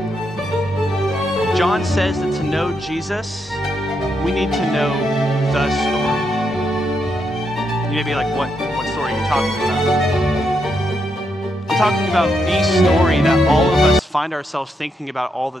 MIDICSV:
0, 0, Header, 1, 6, 480
1, 0, Start_track
1, 0, Tempo, 508044
1, 357, Time_signature, 2, 2, 24, 8
1, 1796, Tempo, 531444
1, 3236, Tempo, 508906
1, 9476, Tempo, 526778
1, 11396, Tempo, 509338
1, 13067, End_track
2, 0, Start_track
2, 0, Title_t, "Violin section"
2, 0, Program_c, 0, 48
2, 0, Note_on_c, 0, 74, 47
2, 108, Note_on_c, 0, 72, 45
2, 116, Note_off_c, 0, 74, 0
2, 229, Note_on_c, 0, 74, 44
2, 233, Note_off_c, 0, 72, 0
2, 353, Note_off_c, 0, 74, 0
2, 356, Note_on_c, 0, 70, 60
2, 467, Note_off_c, 0, 70, 0
2, 467, Note_on_c, 0, 74, 54
2, 590, Note_off_c, 0, 74, 0
2, 597, Note_on_c, 0, 70, 56
2, 712, Note_on_c, 0, 74, 55
2, 714, Note_off_c, 0, 70, 0
2, 829, Note_on_c, 0, 76, 52
2, 831, Note_off_c, 0, 74, 0
2, 940, Note_off_c, 0, 76, 0
2, 950, Note_on_c, 0, 73, 61
2, 1064, Note_on_c, 0, 76, 55
2, 1069, Note_off_c, 0, 73, 0
2, 1186, Note_off_c, 0, 76, 0
2, 1197, Note_on_c, 0, 73, 56
2, 1302, Note_on_c, 0, 78, 66
2, 1313, Note_off_c, 0, 73, 0
2, 1417, Note_off_c, 0, 78, 0
2, 1434, Note_on_c, 0, 74, 58
2, 1553, Note_off_c, 0, 74, 0
2, 1559, Note_on_c, 0, 78, 54
2, 1676, Note_off_c, 0, 78, 0
2, 1676, Note_on_c, 0, 74, 57
2, 1793, Note_off_c, 0, 74, 0
2, 1804, Note_on_c, 0, 74, 49
2, 1911, Note_off_c, 0, 74, 0
2, 1927, Note_on_c, 0, 72, 52
2, 2041, Note_off_c, 0, 72, 0
2, 2044, Note_on_c, 0, 74, 46
2, 2158, Note_on_c, 0, 72, 40
2, 2161, Note_off_c, 0, 74, 0
2, 2276, Note_on_c, 0, 67, 44
2, 2279, Note_off_c, 0, 72, 0
2, 2390, Note_off_c, 0, 67, 0
2, 2406, Note_on_c, 0, 70, 39
2, 2524, Note_off_c, 0, 70, 0
2, 2524, Note_on_c, 0, 67, 39
2, 2642, Note_off_c, 0, 67, 0
2, 2645, Note_on_c, 0, 70, 37
2, 2762, Note_off_c, 0, 70, 0
2, 2767, Note_on_c, 0, 67, 37
2, 2874, Note_off_c, 0, 67, 0
2, 2877, Note_on_c, 0, 70, 40
2, 2998, Note_off_c, 0, 70, 0
2, 3000, Note_on_c, 0, 67, 36
2, 3119, Note_off_c, 0, 67, 0
2, 3126, Note_on_c, 0, 70, 37
2, 3236, Note_on_c, 0, 82, 101
2, 3240, Note_off_c, 0, 70, 0
2, 3285, Note_off_c, 0, 82, 0
2, 3366, Note_on_c, 0, 79, 80
2, 3441, Note_off_c, 0, 79, 0
2, 3610, Note_on_c, 0, 77, 83
2, 3656, Note_off_c, 0, 77, 0
2, 3722, Note_on_c, 0, 75, 73
2, 3798, Note_off_c, 0, 75, 0
2, 3964, Note_on_c, 0, 79, 81
2, 4040, Note_off_c, 0, 79, 0
2, 4205, Note_on_c, 0, 78, 112
2, 4250, Note_off_c, 0, 78, 0
2, 4310, Note_on_c, 0, 76, 85
2, 4543, Note_off_c, 0, 76, 0
2, 4556, Note_on_c, 0, 74, 93
2, 4669, Note_on_c, 0, 76, 96
2, 4671, Note_off_c, 0, 74, 0
2, 4902, Note_on_c, 0, 73, 88
2, 4905, Note_off_c, 0, 76, 0
2, 5136, Note_on_c, 0, 78, 105
2, 5142, Note_off_c, 0, 73, 0
2, 5379, Note_off_c, 0, 78, 0
2, 5380, Note_on_c, 0, 79, 94
2, 5618, Note_on_c, 0, 81, 89
2, 5620, Note_off_c, 0, 79, 0
2, 5859, Note_off_c, 0, 81, 0
2, 5860, Note_on_c, 0, 78, 71
2, 6097, Note_off_c, 0, 78, 0
2, 6102, Note_on_c, 0, 74, 81
2, 6586, Note_on_c, 0, 75, 74
2, 6590, Note_off_c, 0, 74, 0
2, 6711, Note_off_c, 0, 75, 0
2, 6733, Note_on_c, 0, 78, 73
2, 6845, Note_on_c, 0, 79, 75
2, 6847, Note_off_c, 0, 78, 0
2, 6962, Note_off_c, 0, 79, 0
2, 6971, Note_on_c, 0, 81, 75
2, 7076, Note_on_c, 0, 82, 85
2, 7089, Note_off_c, 0, 81, 0
2, 7126, Note_off_c, 0, 82, 0
2, 7194, Note_on_c, 0, 81, 79
2, 7269, Note_off_c, 0, 81, 0
2, 7451, Note_on_c, 0, 79, 78
2, 7569, Note_off_c, 0, 79, 0
2, 7571, Note_on_c, 0, 78, 80
2, 7808, Note_on_c, 0, 81, 71
2, 7809, Note_off_c, 0, 78, 0
2, 8037, Note_on_c, 0, 86, 86
2, 8043, Note_off_c, 0, 81, 0
2, 8085, Note_off_c, 0, 86, 0
2, 8159, Note_on_c, 0, 82, 89
2, 8391, Note_off_c, 0, 82, 0
2, 8395, Note_on_c, 0, 81, 86
2, 8501, Note_on_c, 0, 79, 93
2, 8512, Note_off_c, 0, 81, 0
2, 8746, Note_off_c, 0, 79, 0
2, 8755, Note_on_c, 0, 85, 99
2, 8990, Note_on_c, 0, 81, 118
2, 8993, Note_off_c, 0, 85, 0
2, 9109, Note_off_c, 0, 81, 0
2, 9117, Note_on_c, 0, 78, 112
2, 9351, Note_off_c, 0, 78, 0
2, 9375, Note_on_c, 0, 75, 97
2, 9484, Note_off_c, 0, 75, 0
2, 9491, Note_on_c, 0, 74, 89
2, 9721, Note_off_c, 0, 74, 0
2, 9727, Note_on_c, 0, 78, 91
2, 9962, Note_off_c, 0, 78, 0
2, 9967, Note_on_c, 0, 79, 89
2, 10446, Note_off_c, 0, 79, 0
2, 10921, Note_on_c, 0, 82, 99
2, 10969, Note_off_c, 0, 82, 0
2, 11037, Note_on_c, 0, 79, 93
2, 11272, Note_off_c, 0, 79, 0
2, 11298, Note_on_c, 0, 77, 96
2, 11405, Note_on_c, 0, 75, 95
2, 11407, Note_off_c, 0, 77, 0
2, 11636, Note_on_c, 0, 79, 101
2, 11638, Note_off_c, 0, 75, 0
2, 11878, Note_off_c, 0, 79, 0
2, 11879, Note_on_c, 0, 78, 106
2, 11996, Note_on_c, 0, 76, 100
2, 12000, Note_off_c, 0, 78, 0
2, 12239, Note_off_c, 0, 76, 0
2, 12244, Note_on_c, 0, 74, 100
2, 12354, Note_on_c, 0, 76, 111
2, 12363, Note_off_c, 0, 74, 0
2, 12429, Note_off_c, 0, 76, 0
2, 12582, Note_on_c, 0, 73, 104
2, 12824, Note_off_c, 0, 73, 0
2, 12830, Note_on_c, 0, 78, 126
2, 13067, Note_off_c, 0, 78, 0
2, 13067, End_track
3, 0, Start_track
3, 0, Title_t, "Violin section"
3, 0, Program_c, 1, 48
3, 118, Note_on_c, 1, 81, 77
3, 353, Note_off_c, 1, 81, 0
3, 364, Note_on_c, 1, 86, 85
3, 477, Note_off_c, 1, 86, 0
3, 487, Note_on_c, 1, 82, 74
3, 563, Note_off_c, 1, 82, 0
3, 725, Note_on_c, 1, 81, 73
3, 835, Note_off_c, 1, 81, 0
3, 845, Note_on_c, 1, 79, 82
3, 1076, Note_off_c, 1, 79, 0
3, 1079, Note_on_c, 1, 85, 96
3, 1314, Note_off_c, 1, 85, 0
3, 1324, Note_on_c, 1, 81, 89
3, 1437, Note_off_c, 1, 81, 0
3, 1439, Note_on_c, 1, 78, 79
3, 1677, Note_off_c, 1, 78, 0
3, 1684, Note_on_c, 1, 75, 67
3, 1731, Note_off_c, 1, 75, 0
3, 1804, Note_on_c, 1, 74, 61
3, 1876, Note_off_c, 1, 74, 0
3, 2039, Note_on_c, 1, 78, 74
3, 2276, Note_off_c, 1, 78, 0
3, 2286, Note_on_c, 1, 79, 60
3, 2764, Note_off_c, 1, 79, 0
3, 3247, Note_on_c, 1, 67, 64
3, 3247, Note_on_c, 1, 70, 60
3, 3691, Note_off_c, 1, 67, 0
3, 3691, Note_off_c, 1, 70, 0
3, 3727, Note_on_c, 1, 70, 67
3, 3728, Note_on_c, 1, 67, 68
3, 4194, Note_on_c, 1, 69, 66
3, 4198, Note_off_c, 1, 70, 0
3, 4658, Note_off_c, 1, 69, 0
3, 4669, Note_on_c, 1, 69, 75
3, 5120, Note_off_c, 1, 67, 0
3, 5134, Note_off_c, 1, 69, 0
3, 5147, Note_on_c, 1, 74, 74
3, 5149, Note_on_c, 1, 66, 78
3, 6085, Note_off_c, 1, 74, 0
3, 6093, Note_off_c, 1, 66, 0
3, 6098, Note_on_c, 1, 69, 65
3, 6104, Note_on_c, 1, 66, 65
3, 6876, Note_off_c, 1, 66, 0
3, 6889, Note_off_c, 1, 69, 0
3, 7078, Note_on_c, 1, 67, 61
3, 7080, Note_on_c, 1, 74, 61
3, 7154, Note_off_c, 1, 67, 0
3, 7155, Note_off_c, 1, 74, 0
3, 7325, Note_on_c, 1, 74, 51
3, 7327, Note_on_c, 1, 67, 50
3, 7401, Note_off_c, 1, 74, 0
3, 7402, Note_off_c, 1, 67, 0
3, 7566, Note_on_c, 1, 66, 58
3, 7568, Note_on_c, 1, 74, 56
3, 7642, Note_off_c, 1, 66, 0
3, 7643, Note_off_c, 1, 74, 0
3, 7810, Note_on_c, 1, 74, 56
3, 7811, Note_on_c, 1, 66, 58
3, 7886, Note_off_c, 1, 74, 0
3, 7887, Note_off_c, 1, 66, 0
3, 8046, Note_on_c, 1, 67, 70
3, 8049, Note_on_c, 1, 74, 68
3, 8121, Note_off_c, 1, 67, 0
3, 8124, Note_off_c, 1, 74, 0
3, 8292, Note_on_c, 1, 67, 54
3, 8292, Note_on_c, 1, 74, 59
3, 8367, Note_off_c, 1, 67, 0
3, 8368, Note_off_c, 1, 74, 0
3, 8521, Note_on_c, 1, 69, 66
3, 8523, Note_on_c, 1, 73, 61
3, 8596, Note_off_c, 1, 69, 0
3, 8598, Note_off_c, 1, 73, 0
3, 8757, Note_on_c, 1, 73, 72
3, 8758, Note_on_c, 1, 69, 67
3, 8833, Note_off_c, 1, 73, 0
3, 8834, Note_off_c, 1, 69, 0
3, 8992, Note_on_c, 1, 74, 85
3, 8994, Note_on_c, 1, 69, 82
3, 9068, Note_off_c, 1, 74, 0
3, 9069, Note_off_c, 1, 69, 0
3, 9242, Note_on_c, 1, 69, 74
3, 9244, Note_on_c, 1, 74, 72
3, 9318, Note_off_c, 1, 69, 0
3, 9319, Note_off_c, 1, 74, 0
3, 9476, Note_on_c, 1, 69, 76
3, 9479, Note_on_c, 1, 74, 73
3, 9549, Note_off_c, 1, 69, 0
3, 9552, Note_off_c, 1, 74, 0
3, 9702, Note_on_c, 1, 69, 68
3, 9702, Note_on_c, 1, 74, 73
3, 9775, Note_off_c, 1, 69, 0
3, 9775, Note_off_c, 1, 74, 0
3, 9948, Note_on_c, 1, 74, 67
3, 9949, Note_on_c, 1, 70, 72
3, 10020, Note_off_c, 1, 74, 0
3, 10021, Note_off_c, 1, 70, 0
3, 10191, Note_on_c, 1, 70, 52
3, 10191, Note_on_c, 1, 74, 51
3, 10263, Note_off_c, 1, 70, 0
3, 10264, Note_off_c, 1, 74, 0
3, 10429, Note_on_c, 1, 70, 54
3, 10434, Note_on_c, 1, 74, 58
3, 10502, Note_off_c, 1, 70, 0
3, 10507, Note_off_c, 1, 74, 0
3, 10670, Note_on_c, 1, 74, 52
3, 10676, Note_on_c, 1, 70, 47
3, 10743, Note_off_c, 1, 74, 0
3, 10749, Note_off_c, 1, 70, 0
3, 10917, Note_on_c, 1, 79, 101
3, 11030, Note_off_c, 1, 79, 0
3, 11036, Note_on_c, 1, 75, 84
3, 11270, Note_on_c, 1, 74, 80
3, 11276, Note_off_c, 1, 75, 0
3, 11388, Note_on_c, 1, 72, 91
3, 11390, Note_off_c, 1, 74, 0
3, 11463, Note_off_c, 1, 72, 0
3, 11630, Note_on_c, 1, 75, 100
3, 11870, Note_off_c, 1, 75, 0
3, 11871, Note_on_c, 1, 74, 107
3, 11921, Note_off_c, 1, 74, 0
3, 11988, Note_on_c, 1, 73, 96
3, 12063, Note_off_c, 1, 73, 0
3, 12230, Note_on_c, 1, 71, 86
3, 12280, Note_off_c, 1, 71, 0
3, 12345, Note_on_c, 1, 73, 108
3, 12587, Note_off_c, 1, 73, 0
3, 12591, Note_on_c, 1, 69, 111
3, 12830, Note_on_c, 1, 74, 111
3, 12834, Note_off_c, 1, 69, 0
3, 13067, Note_off_c, 1, 74, 0
3, 13067, End_track
4, 0, Start_track
4, 0, Title_t, "Viola section"
4, 0, Program_c, 2, 48
4, 0, Note_on_c, 2, 66, 65
4, 115, Note_off_c, 2, 66, 0
4, 120, Note_on_c, 2, 69, 83
4, 196, Note_off_c, 2, 69, 0
4, 359, Note_on_c, 2, 74, 94
4, 406, Note_off_c, 2, 74, 0
4, 488, Note_on_c, 2, 70, 83
4, 563, Note_off_c, 2, 70, 0
4, 729, Note_on_c, 2, 69, 91
4, 773, Note_off_c, 2, 69, 0
4, 838, Note_on_c, 2, 67, 88
4, 1067, Note_off_c, 2, 67, 0
4, 1070, Note_on_c, 2, 73, 97
4, 1304, Note_off_c, 2, 73, 0
4, 1314, Note_on_c, 2, 69, 108
4, 1429, Note_on_c, 2, 66, 91
4, 1432, Note_off_c, 2, 69, 0
4, 1672, Note_off_c, 2, 66, 0
4, 1685, Note_on_c, 2, 63, 82
4, 1799, Note_on_c, 2, 62, 71
4, 1801, Note_off_c, 2, 63, 0
4, 2036, Note_on_c, 2, 66, 74
4, 2037, Note_off_c, 2, 62, 0
4, 2274, Note_off_c, 2, 66, 0
4, 2284, Note_on_c, 2, 67, 62
4, 2753, Note_off_c, 2, 67, 0
4, 3239, Note_on_c, 2, 62, 69
4, 3240, Note_on_c, 2, 55, 55
4, 3687, Note_off_c, 2, 55, 0
4, 3715, Note_on_c, 2, 55, 65
4, 4183, Note_off_c, 2, 55, 0
4, 4192, Note_on_c, 2, 57, 72
4, 5107, Note_off_c, 2, 62, 0
4, 5131, Note_off_c, 2, 57, 0
4, 5143, Note_on_c, 2, 57, 77
4, 5144, Note_on_c, 2, 62, 68
4, 5612, Note_off_c, 2, 62, 0
4, 5618, Note_on_c, 2, 60, 61
4, 6083, Note_off_c, 2, 57, 0
4, 6091, Note_off_c, 2, 60, 0
4, 6100, Note_on_c, 2, 57, 61
4, 6101, Note_on_c, 2, 62, 58
4, 6874, Note_off_c, 2, 57, 0
4, 6890, Note_off_c, 2, 62, 0
4, 7081, Note_on_c, 2, 62, 53
4, 7082, Note_on_c, 2, 58, 62
4, 7157, Note_off_c, 2, 58, 0
4, 7157, Note_off_c, 2, 62, 0
4, 7321, Note_on_c, 2, 58, 53
4, 7323, Note_on_c, 2, 62, 52
4, 7396, Note_off_c, 2, 58, 0
4, 7398, Note_off_c, 2, 62, 0
4, 7557, Note_on_c, 2, 62, 51
4, 7559, Note_on_c, 2, 60, 52
4, 7633, Note_off_c, 2, 62, 0
4, 7635, Note_off_c, 2, 60, 0
4, 7804, Note_on_c, 2, 60, 57
4, 7804, Note_on_c, 2, 62, 55
4, 7879, Note_off_c, 2, 60, 0
4, 7879, Note_off_c, 2, 62, 0
4, 8039, Note_on_c, 2, 58, 60
4, 8039, Note_on_c, 2, 62, 64
4, 8115, Note_off_c, 2, 58, 0
4, 8115, Note_off_c, 2, 62, 0
4, 8274, Note_on_c, 2, 58, 63
4, 8275, Note_on_c, 2, 62, 60
4, 8350, Note_off_c, 2, 58, 0
4, 8350, Note_off_c, 2, 62, 0
4, 8519, Note_on_c, 2, 57, 61
4, 8520, Note_on_c, 2, 64, 59
4, 8595, Note_off_c, 2, 57, 0
4, 8595, Note_off_c, 2, 64, 0
4, 8755, Note_on_c, 2, 64, 68
4, 8757, Note_on_c, 2, 57, 73
4, 8831, Note_off_c, 2, 64, 0
4, 8832, Note_off_c, 2, 57, 0
4, 8991, Note_on_c, 2, 57, 82
4, 8992, Note_on_c, 2, 66, 75
4, 9067, Note_off_c, 2, 57, 0
4, 9067, Note_off_c, 2, 66, 0
4, 9233, Note_on_c, 2, 66, 79
4, 9234, Note_on_c, 2, 57, 73
4, 9309, Note_off_c, 2, 57, 0
4, 9309, Note_off_c, 2, 66, 0
4, 9474, Note_on_c, 2, 60, 65
4, 9479, Note_on_c, 2, 66, 67
4, 9547, Note_off_c, 2, 60, 0
4, 9551, Note_off_c, 2, 66, 0
4, 9717, Note_on_c, 2, 66, 71
4, 9718, Note_on_c, 2, 60, 66
4, 9790, Note_off_c, 2, 66, 0
4, 9791, Note_off_c, 2, 60, 0
4, 9957, Note_on_c, 2, 58, 66
4, 9958, Note_on_c, 2, 67, 65
4, 10030, Note_off_c, 2, 58, 0
4, 10031, Note_off_c, 2, 67, 0
4, 10197, Note_on_c, 2, 67, 56
4, 10198, Note_on_c, 2, 58, 56
4, 10270, Note_off_c, 2, 58, 0
4, 10270, Note_off_c, 2, 67, 0
4, 10436, Note_on_c, 2, 67, 54
4, 10437, Note_on_c, 2, 58, 50
4, 10509, Note_off_c, 2, 67, 0
4, 10510, Note_off_c, 2, 58, 0
4, 10678, Note_on_c, 2, 58, 50
4, 10679, Note_on_c, 2, 67, 54
4, 10751, Note_off_c, 2, 58, 0
4, 10752, Note_off_c, 2, 67, 0
4, 10920, Note_on_c, 2, 70, 97
4, 10969, Note_off_c, 2, 70, 0
4, 11045, Note_on_c, 2, 67, 84
4, 11276, Note_off_c, 2, 67, 0
4, 11283, Note_on_c, 2, 65, 87
4, 11330, Note_off_c, 2, 65, 0
4, 11394, Note_on_c, 2, 63, 80
4, 11632, Note_off_c, 2, 63, 0
4, 11636, Note_on_c, 2, 67, 99
4, 11871, Note_on_c, 2, 66, 112
4, 11873, Note_off_c, 2, 67, 0
4, 11996, Note_off_c, 2, 66, 0
4, 12002, Note_on_c, 2, 64, 100
4, 12238, Note_on_c, 2, 62, 99
4, 12242, Note_off_c, 2, 64, 0
4, 12357, Note_off_c, 2, 62, 0
4, 12357, Note_on_c, 2, 64, 101
4, 12595, Note_on_c, 2, 61, 110
4, 12598, Note_off_c, 2, 64, 0
4, 12829, Note_on_c, 2, 66, 90
4, 12832, Note_on_c, 2, 57, 96
4, 12836, Note_off_c, 2, 61, 0
4, 13067, Note_off_c, 2, 57, 0
4, 13067, Note_off_c, 2, 66, 0
4, 13067, End_track
5, 0, Start_track
5, 0, Title_t, "Cello section"
5, 0, Program_c, 3, 48
5, 0, Note_on_c, 3, 45, 58
5, 357, Note_on_c, 3, 43, 65
5, 358, Note_off_c, 3, 45, 0
5, 1290, Note_off_c, 3, 43, 0
5, 1314, Note_on_c, 3, 42, 73
5, 1798, Note_off_c, 3, 42, 0
5, 1800, Note_on_c, 3, 38, 67
5, 2271, Note_off_c, 3, 38, 0
5, 2281, Note_on_c, 3, 43, 53
5, 3053, Note_off_c, 3, 43, 0
5, 3236, Note_on_c, 3, 70, 71
5, 3685, Note_off_c, 3, 70, 0
5, 3720, Note_on_c, 3, 67, 63
5, 4195, Note_off_c, 3, 67, 0
5, 4195, Note_on_c, 3, 69, 76
5, 4659, Note_off_c, 3, 69, 0
5, 4668, Note_on_c, 3, 67, 78
5, 5138, Note_on_c, 3, 66, 84
5, 5143, Note_off_c, 3, 67, 0
5, 6081, Note_off_c, 3, 66, 0
5, 6106, Note_on_c, 3, 66, 60
5, 6824, Note_off_c, 3, 66, 0
5, 7085, Note_on_c, 3, 67, 58
5, 7538, Note_off_c, 3, 67, 0
5, 7571, Note_on_c, 3, 69, 61
5, 8034, Note_off_c, 3, 69, 0
5, 8040, Note_on_c, 3, 70, 71
5, 8504, Note_off_c, 3, 70, 0
5, 8508, Note_on_c, 3, 71, 84
5, 8987, Note_on_c, 3, 69, 88
5, 8989, Note_off_c, 3, 71, 0
5, 9463, Note_off_c, 3, 69, 0
5, 9473, Note_on_c, 3, 66, 84
5, 9944, Note_off_c, 3, 66, 0
5, 9951, Note_on_c, 3, 67, 61
5, 10667, Note_off_c, 3, 67, 0
5, 10917, Note_on_c, 3, 58, 90
5, 11031, Note_off_c, 3, 58, 0
5, 11042, Note_on_c, 3, 55, 81
5, 11274, Note_off_c, 3, 55, 0
5, 11278, Note_on_c, 3, 53, 82
5, 11326, Note_off_c, 3, 53, 0
5, 11400, Note_on_c, 3, 51, 85
5, 11635, Note_off_c, 3, 51, 0
5, 11639, Note_on_c, 3, 55, 97
5, 11880, Note_off_c, 3, 55, 0
5, 11880, Note_on_c, 3, 54, 103
5, 12000, Note_off_c, 3, 54, 0
5, 12003, Note_on_c, 3, 52, 91
5, 12078, Note_off_c, 3, 52, 0
5, 12242, Note_on_c, 3, 50, 83
5, 12290, Note_off_c, 3, 50, 0
5, 12362, Note_on_c, 3, 52, 97
5, 12437, Note_off_c, 3, 52, 0
5, 12596, Note_on_c, 3, 49, 101
5, 12671, Note_off_c, 3, 49, 0
5, 12832, Note_on_c, 3, 54, 109
5, 13067, Note_off_c, 3, 54, 0
5, 13067, End_track
6, 0, Start_track
6, 0, Title_t, "Double bass section"
6, 0, Program_c, 4, 48
6, 0, Note_on_c, 4, 33, 56
6, 353, Note_on_c, 4, 31, 70
6, 358, Note_off_c, 4, 33, 0
6, 1288, Note_off_c, 4, 31, 0
6, 1309, Note_on_c, 4, 30, 76
6, 1796, Note_off_c, 4, 30, 0
6, 1798, Note_on_c, 4, 38, 64
6, 2270, Note_off_c, 4, 38, 0
6, 2276, Note_on_c, 4, 31, 55
6, 3050, Note_off_c, 4, 31, 0
6, 3229, Note_on_c, 4, 31, 76
6, 3681, Note_off_c, 4, 31, 0
6, 3716, Note_on_c, 4, 36, 72
6, 4183, Note_off_c, 4, 36, 0
6, 4196, Note_on_c, 4, 37, 84
6, 4665, Note_on_c, 4, 49, 79
6, 4668, Note_off_c, 4, 37, 0
6, 5136, Note_on_c, 4, 38, 89
6, 5142, Note_off_c, 4, 49, 0
6, 5617, Note_off_c, 4, 38, 0
6, 5618, Note_on_c, 4, 33, 69
6, 6091, Note_off_c, 4, 33, 0
6, 6096, Note_on_c, 4, 30, 71
6, 6587, Note_off_c, 4, 30, 0
6, 6588, Note_on_c, 4, 34, 62
6, 7069, Note_off_c, 4, 34, 0
6, 7080, Note_on_c, 4, 34, 74
6, 7512, Note_off_c, 4, 34, 0
6, 7566, Note_on_c, 4, 33, 63
6, 7986, Note_off_c, 4, 33, 0
6, 8039, Note_on_c, 4, 31, 76
6, 8457, Note_off_c, 4, 31, 0
6, 8512, Note_on_c, 4, 31, 70
6, 8935, Note_off_c, 4, 31, 0
6, 8992, Note_on_c, 4, 30, 94
6, 9418, Note_off_c, 4, 30, 0
6, 9472, Note_on_c, 4, 38, 87
6, 9896, Note_off_c, 4, 38, 0
6, 9952, Note_on_c, 4, 43, 74
6, 10381, Note_off_c, 4, 43, 0
6, 10434, Note_on_c, 4, 43, 70
6, 10864, Note_off_c, 4, 43, 0
6, 10916, Note_on_c, 4, 46, 104
6, 11030, Note_off_c, 4, 46, 0
6, 11034, Note_on_c, 4, 43, 95
6, 11271, Note_on_c, 4, 41, 84
6, 11275, Note_off_c, 4, 43, 0
6, 11389, Note_on_c, 4, 39, 86
6, 11393, Note_off_c, 4, 41, 0
6, 11634, Note_off_c, 4, 39, 0
6, 11637, Note_on_c, 4, 43, 95
6, 11873, Note_on_c, 4, 42, 121
6, 11879, Note_off_c, 4, 43, 0
6, 11994, Note_off_c, 4, 42, 0
6, 11994, Note_on_c, 4, 40, 109
6, 12230, Note_on_c, 4, 38, 98
6, 12238, Note_off_c, 4, 40, 0
6, 12355, Note_on_c, 4, 40, 93
6, 12356, Note_off_c, 4, 38, 0
6, 12587, Note_on_c, 4, 37, 106
6, 12598, Note_off_c, 4, 40, 0
6, 12827, Note_off_c, 4, 37, 0
6, 12832, Note_on_c, 4, 38, 104
6, 13067, Note_off_c, 4, 38, 0
6, 13067, End_track
0, 0, End_of_file